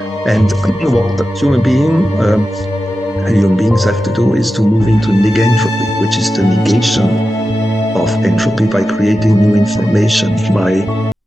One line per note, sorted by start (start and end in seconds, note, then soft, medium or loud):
0.00 0.34 G2 soft
0.00 0.16 G3 medium
0.00 0.34 D4 soft
0.00 0.34 A#4 soft
0.00 0.38 D#5 soft
0.00 4.20 A#5 soft
0.00 4.19 C6 soft
0.00 2.00 C#6 soft
0.38 1.45 G1 soft
0.38 0.72 G2 medium
0.38 4.75 G2 soft
0.38 4.74 D4 soft
0.38 4.74 A#4 soft
0.38 1.48 D5 soft
0.94 1.27 G2 soft
1.49 1.82 G2 soft
1.49 4.20 D5 medium
2.04 2.37 G2 medium
2.60 2.93 G2 soft
3.16 3.48 G2 soft
3.70 4.03 G2 medium
3.70 6.93 C5 soft
3.70 6.93 C6 soft
4.25 4.57 G3 soft
4.78 5.84 A1 soft
4.78 9.16 A2 soft
4.78 5.12 A2 medium
4.78 9.13 C#4 soft
4.78 9.14 A4 soft
4.78 6.38 A5 medium
5.34 5.66 A2 medium
5.88 6.20 A2 soft
6.41 6.74 A2 medium
6.41 6.96 F#5 medium
6.96 7.28 A2 medium
6.96 8.62 E5 medium
7.50 7.83 A2 soft
8.06 8.39 A2 medium
8.61 8.95 A3 soft
8.61 9.16 D#5 soft
9.17 10.27 A1 soft
9.17 11.12 A2 soft
9.17 9.52 A2 medium
9.17 11.12 C#4 soft
9.17 11.12 A4 soft
9.17 10.28 D#5 medium
9.75 10.09 A2 medium
10.31 10.65 A2 soft
10.31 11.12 E5 soft
10.87 11.12 A2 medium
10.87 11.12 C#6 soft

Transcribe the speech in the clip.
And what the human being, uh, human beings have to do is to move into negentropy, which is the negation of entropy by creating new information, by